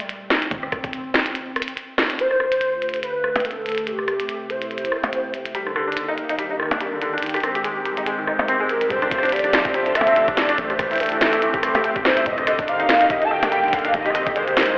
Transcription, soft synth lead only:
0.00 0.30 G3 medium
0.30 0.50 D#4 loud
0.51 1.73 C4 loud
2.19 2.99 C5 loud
3.03 3.46 B4 loud
3.45 3.88 A4 medium
3.87 4.51 G4 medium
4.50 5.34 C5 medium
8.70 8.92 A#4 medium
8.91 9.11 C5 loud
9.11 9.34 C5 loud
9.32 9.74 D5 loud
9.74 9.97 C5 medium
9.95 10.39 E5 loud
10.37 10.60 D5 loud
10.58 11.02 C5 loud
11.00 11.84 A4 loud
12.05 12.28 C5 loud
12.26 12.47 D#5 loud
12.47 12.57 D#5 loud
12.68 13.12 F5 loud
13.10 13.23 D#5 loud
13.24 13.33 A5 medium
13.31 13.75 G5 loud
13.73 13.96 F5 loud
13.94 14.36 D#5 loud
14.36 14.77 C5 loud

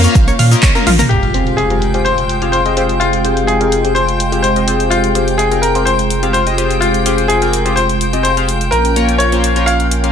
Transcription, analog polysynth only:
0.04 0.15 A#3 loud
0.04 0.15 C#4 medium
0.04 0.15 F4 medium
0.04 0.15 A#4 medium
0.04 0.15 C#5 loud
0.51 0.69 A#3 medium
0.51 0.69 C#4 medium
0.51 0.69 F4 medium
0.51 0.69 A#4 medium
0.51 0.69 D#5 medium
0.75 0.86 A#3 medium
0.75 0.86 C#4 medium
0.75 0.86 F4 medium
0.75 0.86 A#4 medium
0.75 0.86 F5 medium
1.34 1.68 C4 medium
1.34 1.68 F4 medium
1.34 1.68 G4 medium
1.34 1.68 G#4 medium
1.34 1.68 C5 loud
1.70 1.91 C4 medium
1.70 1.91 F4 medium
1.70 1.91 G4 medium
1.70 1.91 G#4 medium
1.70 1.91 A#4 medium
1.94 2.05 C4 medium
1.94 2.05 F4 medium
1.94 2.05 G4 medium
1.94 2.05 G#4 medium
1.94 2.05 C5 loud
2.42 2.60 C4 medium
2.42 2.60 F4 medium
2.42 2.60 G4 medium
2.42 2.60 G#4 medium
2.42 2.60 F5 medium
2.66 2.74 C4 medium
2.66 2.74 F4 medium
2.66 2.74 G4 medium
2.66 2.74 G#4 medium
2.66 2.74 D#5 medium
2.77 3.22 C4 medium
2.77 3.22 F4 medium
2.77 3.22 G4 medium
2.77 3.22 G#4 medium
2.77 3.22 C5 loud
3.25 3.58 C4 medium
3.25 3.58 F4 medium
3.25 3.58 G4 medium
3.25 3.58 G#4 medium
3.25 3.58 C5 loud
3.61 3.82 C4 medium
3.61 3.82 F4 medium
3.61 3.82 G4 medium
3.61 3.82 G#4 medium
3.61 3.82 A#4 medium
3.85 3.96 C4 medium
3.85 3.95 F4 medium
3.85 3.96 G4 medium
3.85 3.95 G#4 medium
3.85 3.95 C5 loud
4.32 4.50 C4 medium
4.32 4.50 F4 medium
4.32 4.50 G4 medium
4.32 4.50 G#4 medium
4.32 4.50 F5 medium
4.56 4.65 C4 medium
4.56 4.65 F4 medium
4.56 4.65 G4 medium
4.56 4.65 G#4 medium
4.56 4.65 D#5 medium
4.68 5.13 C4 medium
4.68 5.13 F4 medium
4.68 5.13 G4 medium
4.68 5.13 G#4 medium
4.68 5.13 C5 medium
5.15 5.48 C4 medium
5.15 5.48 F4 medium
5.15 5.48 G4 medium
5.15 5.48 G#4 medium
5.15 5.48 C5 loud
5.51 5.72 C4 medium
5.51 5.72 F4 medium
5.51 5.72 G4 medium
5.51 5.72 G#4 medium
5.51 5.72 A#4 medium
5.75 5.86 C4 medium
5.75 5.86 F4 medium
5.75 5.86 G4 medium
5.75 5.86 G#4 medium
5.75 5.86 C5 loud
6.23 6.41 C4 medium
6.23 6.41 F4 medium
6.23 6.41 G4 medium
6.23 6.41 G#4 medium
6.23 6.41 F5 medium
6.47 6.55 C4 medium
6.47 6.55 F4 medium
6.47 6.55 G4 medium
6.47 6.55 G#4 medium
6.47 6.55 D#5 medium
6.58 7.03 C4 medium
6.58 7.03 F4 medium
6.58 7.03 G4 medium
6.58 7.03 G#4 medium
6.58 7.03 C5 loud
7.06 7.39 C4 medium
7.06 7.39 F4 medium
7.06 7.39 G4 medium
7.06 7.39 G#4 medium
7.06 7.39 C5 loud
7.42 7.63 C4 medium
7.42 7.63 F4 medium
7.42 7.63 G4 medium
7.42 7.63 G#4 medium
7.42 7.63 A#4 medium
7.65 7.76 C4 medium
7.65 7.76 F4 medium
7.65 7.76 G4 medium
7.65 7.76 G#4 medium
7.65 7.76 C5 loud
8.13 8.31 C4 medium
8.13 8.31 F4 medium
8.13 8.31 G4 medium
8.13 8.31 G#4 medium
8.13 8.31 D#5 medium
8.37 8.48 C4 medium
8.37 8.48 F4 medium
8.37 8.48 G4 medium
8.37 8.48 G#4 medium
8.37 8.48 F5 medium
8.96 9.29 A#3 medium
8.96 9.29 C#4 medium
8.96 9.29 F4 medium
8.96 9.29 A#4 medium
8.96 9.30 C#5 loud
9.32 9.53 A#3 medium
9.32 9.53 C#4 medium
9.32 9.53 F4 medium
9.32 9.53 A#4 medium
9.32 9.53 C5 medium
9.56 9.67 A#3 medium
9.56 9.67 C#4 medium
9.56 9.67 F4 medium
9.56 9.67 A#4 medium
9.56 9.67 C#5 loud
10.04 10.12 A#3 medium
10.04 10.12 C#4 medium
10.04 10.12 F4 medium
10.04 10.12 A#4 medium
10.04 10.12 F5 medium

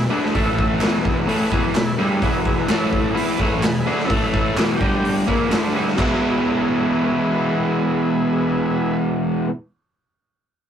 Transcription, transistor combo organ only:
0.09 0.28 G#4 medium
0.09 0.29 B4 medium
0.09 0.28 E5 loud
0.33 0.52 E4 loud
0.33 0.53 A4 loud
0.33 0.53 E5 loud
0.55 0.75 E4 loud
0.55 0.75 A4 loud
0.55 0.75 E5 loud
0.78 0.99 G#4 medium
0.78 0.98 B4 medium
0.78 0.98 E5 loud
0.99 1.21 G#4 medium
0.99 1.20 B4 medium
0.99 1.21 E5 medium
1.24 1.45 G#4 medium
1.24 1.45 B4 medium
1.24 1.46 E5 loud
1.49 1.69 G#4 medium
1.49 1.69 B4 medium
1.49 1.69 E5 loud
1.75 1.93 G#4 loud
1.75 1.94 B4 loud
1.75 1.94 E5 loud
2.00 2.18 G#4 loud
2.00 2.18 B4 medium
2.00 2.17 E5 loud
2.22 2.40 G#4 loud
2.22 2.41 B4 loud
2.22 2.40 E5 loud
2.46 2.64 G#4 loud
2.46 2.64 B4 loud
2.46 2.64 E5 loud
2.67 2.86 E4 medium
2.67 2.86 A4 medium
2.67 2.87 E5 loud
2.89 3.09 E4 medium
2.89 3.09 A4 medium
2.89 3.09 E5 loud
3.10 3.31 G#4 loud
3.10 3.32 B4 medium
3.10 3.33 E5 loud
3.35 3.55 G#4 medium
3.35 3.55 B4 medium
3.35 3.56 E5 loud
3.59 3.78 G#4 loud
3.59 3.79 B4 loud
3.59 3.79 F#5 loud
3.79 4.01 G#4 loud
3.79 4.02 B4 medium
3.79 4.01 E5 loud
4.05 4.26 E4 loud
4.05 4.26 A4 loud
4.05 4.26 E5 loud
4.32 4.51 E4 loud
4.32 4.51 A4 loud
4.32 4.52 E5 loud
4.52 4.73 G#4 medium
4.52 4.73 B4 medium
4.52 4.74 E5 loud
4.76 5.16 G4 medium
4.76 5.16 D5 medium
4.76 5.17 G5 loud
5.27 5.65 G#4 loud
5.27 5.65 B4 medium
5.27 5.65 E5 loud
5.73 5.92 G#4 medium
5.73 5.92 B4 medium
5.73 5.93 E5 loud
5.96 8.97 G#4 medium
5.96 8.97 B4 medium
5.96 8.95 E5 loud

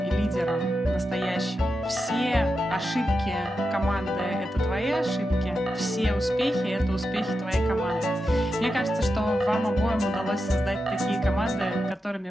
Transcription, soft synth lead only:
0.00 0.33 D5 medium
0.34 0.57 B4 medium
0.61 0.87 B4 loud
0.85 1.41 D5 medium
1.60 1.83 C#5 loud
1.83 2.07 E5 loud
2.08 2.32 F#5 loud
2.33 2.57 C#5 loud
2.56 2.82 E5 medium
2.84 3.30 G5 loud
3.35 3.57 G5 loud
3.58 3.81 E5 loud
3.83 4.34 D5 loud
4.59 4.81 A4 loud
4.83 5.05 B4 medium
5.08 5.58 D5 loud
5.57 5.83 B4 medium
5.82 6.04 A4 medium
6.05 7.24 B4 loud
7.56 7.81 A4 loud
7.79 8.03 B4 medium
8.03 8.26 C#5 loud
8.28 8.39 B4 medium
8.53 8.70 A4 medium
8.71 8.78 E5 medium
8.77 9.01 C#5 loud
9.02 9.96 B4 loud
10.48 10.71 D5 loud
10.75 10.97 E5 medium
10.97 11.21 F#5 medium
11.23 11.45 D5 medium
11.46 11.63 E5 medium
11.63 11.72 E5 medium
11.71 11.92 D5 loud

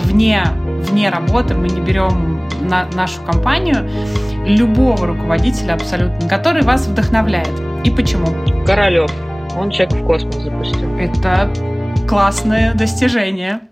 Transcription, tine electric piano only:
0.03 0.43 D#3 medium
0.03 0.43 C4 medium
0.03 0.44 F4 medium
0.03 0.44 G4 medium
0.64 1.17 D#3 medium
0.64 1.18 C4 medium
0.64 1.19 F4 medium
0.64 1.19 A#4 medium
1.46 2.52 C4 medium
1.46 2.52 D#4 medium
1.46 2.53 F4 medium
1.46 2.54 A#4 medium
3.32 3.71 G#2 medium
3.32 3.72 G#3 medium
3.32 3.73 D#4 medium
3.32 3.73 B4 medium
3.93 4.46 G#2 medium
3.93 4.47 G#3 medium
3.93 4.47 D#4 medium
3.93 4.48 G#4 medium
4.75 5.81 G#2 medium
4.75 5.81 G#3 medium
4.75 5.82 D#4 medium
4.75 5.82 G#4 medium
5.39 5.77 G5 medium
5.80 6.20 F5 medium
6.00 6.20 D#5 medium
6.21 6.40 F5 medium
6.34 6.40 D#5 medium
6.41 6.80 D#5 medium
6.60 7.00 D#3 medium
6.60 7.01 C4 medium
6.60 7.01 F4 medium
6.60 7.02 G4 medium
7.21 7.75 D#3 medium
7.21 7.75 C4 medium
7.21 7.76 F4 medium
7.21 7.77 A#4 medium
8.04 9.09 D#3 medium
8.04 9.10 C4 medium
8.04 9.11 F4 medium
8.04 8.13 A4 medium
8.14 9.14 A#4 medium
9.29 9.48 G5 medium
9.49 9.69 F5 medium
9.70 10.09 D#5 medium
9.89 10.29 A#2 medium
9.89 10.30 A#3 medium
9.89 10.30 D4 medium
9.89 10.31 G#4 medium
10.51 11.04 A#2 medium
10.51 11.04 A#3 medium
10.51 11.05 D4 medium
10.51 11.06 F4 medium
11.33 12.38 A#2 medium
11.33 12.39 A#3 medium
11.33 12.40 D4 medium
11.33 12.40 G#4 medium
12.38 12.76 F5 medium
12.79 13.13 G5 medium

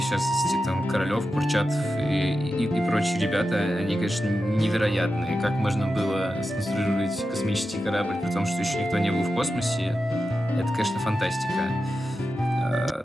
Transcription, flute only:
0.00 1.06 A#5 loud
1.33 1.65 A5 loud
1.67 2.32 E5 medium
2.71 3.19 F5 medium
3.20 3.91 D5 medium
3.89 4.08 C5 medium
4.09 4.44 D5 medium
4.42 5.10 C5 medium
5.11 5.81 G5 medium
5.80 6.48 E5 medium
6.48 6.64 D5 medium
6.65 7.14 E5 medium
7.17 7.57 C5 medium
7.86 8.19 G5 medium
8.22 9.62 F5 loud
9.60 9.93 E5 loud
9.93 10.64 E5 loud
10.63 11.00 A#5 loud
10.99 12.10 A5 loud
12.38 12.70 G5 loud
12.72 12.90 D5 medium

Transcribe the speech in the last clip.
В частности, там Королев, Курчатов и, и, и прочие ребята, они, конечно, невероятные. Как можно было сконструировать космический корабль, при том, что еще никто не был в космосе, это, конечно, фантастика. Э,